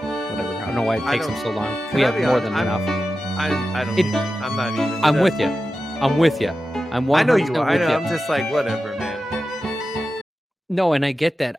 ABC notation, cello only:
X:1
M:2/4
L:1/8
Q:1/4=94
K:D
V:1 name="Cello" clef=bass
D,, D,, E,, E,, | D,, D,, D,, D,, | [K:A] F,,2 F,,2 | G,,2 A,,2 |
C,,2 D,,2 | E,,2 B,,2 | A,, A,, A,, A,, | D,, D,, D,, D,, |]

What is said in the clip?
whatever. I don't know why it takes them so long. We I have more honest? than I'm- enough. I I don't It- even. I'm not even. I'm does- with you. I'm with you. I'm one. I know you are. I know. I'm just like whatever, man. No, and I get that.